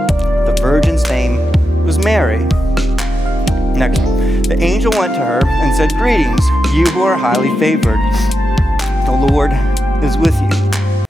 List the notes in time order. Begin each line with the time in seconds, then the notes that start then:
Already playing: D#3 G3 C4 D#4 F4 G4 A#4 F5
0.09 D#1 D5, kick, closed hi-hat
0.57 closed hi-hat
0.83 A#1, kick
1.06 clap, closed hi-hat
1.32 D#2
1.54 D#2, kick
2.03 closed hi-hat
2.51 D#1 D#5, kick
2.77 cross-stick
2.99 F5, clap, closed hi-hat
3.25 F5
3.46 D#1 G3 C4 D#4 F4 A#4 G5, kick, closed hi-hat
3.93 F1 F3 G3 C4 D#4 C5, kick, closed hi-hat
3.98 F4 G4
4.06 A4
4.44 closed hi-hat
4.93 F5, clap, closed hi-hat
5.41 F1 A5, kick
5.90 closed hi-hat
6.33 D6
6.38 C2 C6, kick
6.64 cross-stick
6.86 clap, closed hi-hat
7.32 G3 A#3 D4 F4 G4, closed hi-hat
7.36 A3 F4 C6
7.83 G1 A#5, kick, closed hi-hat
8.31 A5, closed hi-hat
8.58 G1, kick
8.80 G5, clap, closed hi-hat
9.28 G1, kick
9.77 closed hi-hat
10.25 G2, kick
10.51 cross-stick
10.73 clap, closed hi-hat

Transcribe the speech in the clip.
The virgin's name was Mary. Next one. The angel went to her and said, Greetings, you who are highly favored. the Lord is with you.